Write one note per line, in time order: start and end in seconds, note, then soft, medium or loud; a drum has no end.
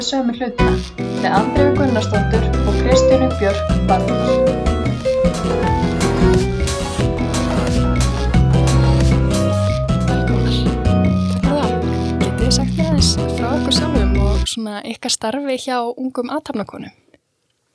0.58 0.74 B1 loud
0.58 0.72 F#3 medium
0.58 0.72 B3 medium
0.58 0.72 D#4 medium
0.58 0.71 F#4 medium
0.58 0.68 B4 medium
0.58 0.71 B4 medium
0.58 0.71 D#5 medium
0.58 high conga medium
0.58 long guiro medium
0.58 claves medium
0.98 1.36 B2 medium
0.98 1.36 E3 medium
0.98 1.36 G3 medium
0.98 1.37 B3 medium
0.98 1.37 E4 medium
0.98 high conga soft
0.98 long guiro medium
0.98 claves medium
1.17 1.36 B4 medium
1.17 high conga soft
1.37 1.75 B2 medium
1.37 1.75 E3 medium
1.37 1.75 G3 medium
1.37 1.76 B3 medium
1.37 1.76 E4 medium
1.37 1.56 A4 medium
1.37 high conga loud
1.37 short guiro medium
1.56 2.10 G2 medium
1.56 1.75 F#4 medium
1.56 high conga soft
1.56 short guiro medium
1.75 1.88 G4 medium
1.75 muted steel-string acoustic guitar stroke medium
1.75 high conga soft
1.75 low conga medium
1.75 long guiro medium
1.75 claves medium
1.88 2.01 B4 medium
1.96 high conga soft
2.02 2.14 E5 medium
2.14 3.05 C2 medium
2.14 2.33 E3 soft
2.14 2.33 G3 soft
2.14 2.33 B3 soft
2.14 2.33 E4 soft
2.14 2.33 G5 medium
2.14 high conga medium
2.14 short guiro medium
2.14 claves medium
2.33 2.52 E3 medium
2.33 2.53 G3 medium
2.33 2.53 B3 medium
2.33 2.52 E4 medium
2.33 2.52 F#5 medium
2.33 high conga medium
2.33 short guiro medium
2.53 2.90 C3 medium
2.53 2.91 E3 medium
2.53 2.91 G3 medium
2.53 2.91 C4 medium
2.53 2.92 E4 medium
2.53 2.72 E5 medium
2.53 long guiro medium
2.72 2.91 G4 medium
2.72 high conga soft
2.91 3.29 C3 medium
2.91 3.29 E3 medium
2.91 3.30 G3 medium
2.91 3.30 C4 medium
2.91 3.30 E4 medium
2.91 3.11 C5 medium
2.91 high conga loud
2.91 short guiro medium
2.91 claves medium
3.11 3.65 E2 loud
3.11 3.30 D#5 medium
3.11 short guiro medium
3.30 3.49 E5 medium
3.30 muted steel-string acoustic guitar stroke medium
3.30 high conga soft
3.30 long guiro medium
3.50 3.69 D#5 medium
3.50 high conga soft
3.50 claves medium
3.69 4.60 B1 medium
3.69 3.88 E3 soft
3.69 3.88 G3 soft
3.69 3.87 C4 soft
3.69 3.87 E4 medium
3.69 3.88 E5 medium
3.69 high conga medium
3.69 short guiro medium
3.88 4.08 E3 medium
3.88 4.08 G3 medium
3.88 4.07 C4 medium
3.88 4.07 E4 medium
3.88 4.08 D5 medium
3.88 short guiro medium
4.08 4.45 B2 medium
4.08 4.46 D#3 medium
4.08 4.46 A3 medium
4.08 4.47 B3 medium
4.08 4.47 F#4 medium
4.08 4.27 D#5 loud
4.08 high conga soft
4.08 long guiro medium
4.08 claves medium
4.27 4.46 C5 medium
4.27 high conga soft
4.46 4.84 B2 medium
4.46 4.84 D#3 medium
4.46 4.85 A3 medium
4.46 4.85 B3 medium
4.46 4.85 F#4 medium
4.46 4.66 D#5 medium
4.46 high conga medium
4.46 short guiro medium
4.66 5.20 D#2 loud
4.66 4.85 E5 loud
4.66 high conga soft
4.66 short guiro medium
4.85 5.04 D#5 medium
4.85 muted steel-string acoustic guitar stroke medium
4.85 high conga soft
4.85 low conga medium
4.85 long guiro medium
4.85 claves medium
5.05 5.24 C5 medium
5.05 high conga soft
5.24 6.15 E2 loud
5.24 5.43 D#3 soft
5.24 5.43 A3 soft
5.24 5.44 B3 medium
5.24 5.43 F#4 soft
5.24 5.37 D#5 medium
5.24 high conga medium
5.24 short guiro medium
5.24 claves medium
5.37 5.50 E5 loud
5.43 5.63 D#3 medium
5.43 5.63 A3 medium
5.43 5.63 B3 medium
5.43 5.63 F#4 medium
5.43 high conga medium
5.43 short guiro medium
5.50 5.63 B4 medium
5.63 6.01 B2 medium
5.63 6.01 E3 medium
5.63 6.02 G3 medium
5.63 6.02 B3 medium
5.63 6.02 E4 medium
5.63 5.82 A4 medium
5.63 high conga medium
5.63 long guiro medium
5.82 6.01 G#4 medium
5.82 high conga medium
6.02 6.40 B2 medium
6.02 6.40 E3 medium
6.02 6.40 G3 medium
6.02 6.40 B3 medium
6.02 6.41 E4 medium
6.02 6.21 G4 medium
6.02 high conga medium
6.02 short guiro medium
6.02 claves medium
6.21 6.57 B1 medium
6.21 6.40 F#4 medium
6.21 high conga loud
6.21 short guiro medium
6.40 7.14 G4 medium
6.40 muted steel-string acoustic guitar stroke medium
6.40 long guiro medium
6.60 6.78 D#2 medium
6.60 low conga medium
6.60 claves medium
6.79 7.71 E2 medium
6.79 6.98 E3 soft
6.79 6.98 G3 soft
6.79 6.98 B3 soft
6.79 6.98 E4 soft
6.79 short guiro medium
6.99 7.17 E3 medium
6.99 7.18 G3 medium
6.99 7.18 B3 medium
6.99 7.17 E4 medium
6.99 low conga medium
6.99 short guiro medium
7.18 7.55 B2 medium
7.18 7.56 E3 medium
7.18 7.57 G3 medium
7.18 7.57 B3 medium
7.18 7.57 E4 medium
7.18 high conga soft
7.18 long guiro medium
7.18 claves medium
7.37 high conga soft
7.57 7.94 B2 medium
7.57 7.95 E3 medium
7.57 7.95 G3 medium
7.57 7.95 B3 medium
7.57 7.95 E4 medium
7.57 high conga medium
7.57 short guiro medium
7.76 8.30 B1 medium
7.76 8.30 E5 medium
7.76 high conga soft
7.76 short guiro medium
7.95 muted steel-string acoustic guitar stroke medium
7.95 high conga soft
7.95 low conga medium
7.95 long guiro medium
7.95 claves medium
8.15 high conga soft
8.34 9.25 C2 loud
8.34 8.53 E3 soft
8.34 8.53 G3 soft
8.34 8.53 B3 soft
8.34 8.52 E4 soft
8.34 8.53 F#5 medium
8.34 high conga medium
8.34 short guiro medium
8.34 claves medium
8.53 8.71 E3 medium
8.53 8.72 G3 medium
8.53 8.72 B3 medium
8.53 8.72 E4 medium
8.53 8.72 G5 loud
8.53 high conga medium
8.53 short guiro medium
8.72 9.10 C3 medium
8.72 9.11 E3 medium
8.72 9.11 G3 medium
8.72 9.11 C4 medium
8.72 9.11 E4 medium
8.72 long guiro medium
8.92 high conga soft
9.11 9.49 C3 medium
9.11 9.49 E3 medium
9.11 9.50 G3 medium
9.11 9.50 C4 medium
9.11 9.50 E4 medium
9.11 high conga loud
9.11 short guiro medium
9.11 claves medium
9.30 9.66 G2 loud
9.30 9.85 D#5 medium
9.30 short guiro medium
9.50 muted steel-string acoustic guitar stroke medium
9.50 high conga soft
9.50 long guiro medium
9.69 9.87 C2 medium
9.69 high conga soft
9.69 claves medium
9.88 10.80 B1 loud
9.88 10.07 E3 soft
9.88 10.08 G3 soft
9.88 10.08 C4 medium
9.88 10.07 E4 medium
9.88 10.07 E5 medium
9.88 high conga medium
9.88 short guiro medium
10.08 10.27 E3 medium
10.08 10.27 G3 medium
10.08 10.27 C4 medium
10.08 10.27 E4 medium
10.08 10.27 F#5 loud
10.08 high conga medium
10.08 short guiro medium
10.27 10.65 B2 medium
10.27 10.66 D#3 medium
10.27 10.66 A3 medium
10.27 10.66 B3 medium
10.27 10.66 F#4 medium
10.27 high conga soft
10.27 long guiro medium
10.27 claves medium
10.47 high conga soft
10.66 11.04 B2 medium
10.66 11.04 D#3 medium
10.66 11.05 A3 medium
10.66 11.04 B3 medium
10.66 11.05 F#4 medium
10.66 high conga medium
10.66 short guiro medium
10.85 11.39 F#2 loud
10.85 11.39 D#5 medium
10.85 high conga soft
10.85 short guiro medium
11.05 muted steel-string acoustic guitar stroke medium
11.05 high conga soft
11.05 low conga medium
11.05 long guiro medium
11.05 claves medium
11.24 high conga soft
11.43 12.34 E2 loud
11.43 11.62 D#3 soft
11.43 11.62 A3 soft
11.43 11.62 B3 soft
11.43 11.61 F#4 medium
11.43 11.62 E5 medium
11.43 high conga medium
11.43 short guiro medium
11.43 claves medium
11.62 11.82 D#3 medium
11.62 11.82 A3 medium
11.62 11.82 B3 medium
11.62 11.81 F#4 medium
11.62 11.74 F#5 loud
11.62 high conga medium
11.62 short guiro medium
11.81 12.19 B2 medium
11.81 12.19 E3 medium
11.81 12.20 G3 medium
11.81 12.21 B3 medium
11.81 12.21 E4 medium
11.81 long guiro medium
12.02 high conga soft
12.20 12.59 B2 medium
12.20 12.59 E3 medium
12.20 12.59 G3 medium
12.20 12.59 B3 medium
12.20 12.59 E4 medium
12.20 high conga loud
12.20 short guiro medium
12.20 claves medium
12.39 12.94 B1 medium
12.39 short guiro medium
12.59 muted steel-string acoustic guitar stroke medium
12.59 high conga soft
12.59 long guiro medium
12.79 high conga medium
12.79 claves medium
12.92 high conga loud
12.98 13.89 E2 loud
12.98 13.17 E3 soft
12.98 13.18 G3 medium
12.98 13.17 B3 soft
12.98 13.16 E4 soft
12.98 short guiro medium
13.17 13.37 E3 medium
13.17 13.37 G3 medium
13.17 13.37 B3 medium
13.17 13.36 E4 medium
13.17 low conga medium
13.17 short guiro medium
13.37 13.75 B2 medium
13.37 13.76 E3 medium
13.37 13.76 G3 medium
13.37 13.76 B3 medium
13.37 13.76 E4 medium
13.37 high conga soft
13.37 long guiro medium
13.37 claves medium
13.56 13.75 B4 medium
13.56 high conga soft
13.76 14.14 B2 medium
13.76 14.15 E3 medium
13.76 14.15 G3 medium
13.76 14.15 B3 medium
13.76 13.95 E4 medium
13.76 14.15 E4 medium
13.76 high conga medium
13.76 short guiro medium
13.95 14.46 B1 loud
13.95 14.33 G4 medium
13.95 high conga soft
13.95 short guiro medium
14.15 muted steel-string acoustic guitar stroke medium
14.15 high conga soft
14.15 low conga medium
14.15 long guiro medium
14.15 claves medium
14.35 14.46 E4 medium
14.35 high conga soft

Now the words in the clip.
við sömu hlutina með Andriðu Gunnarsdóttur og Kristjánu Björk Bardal. Velkomnar. Takk fyrir það. Getið sagt mér aðeins frá ykkur sjálfum og svona ykkar starfi hjá ungum aðtapnakonum?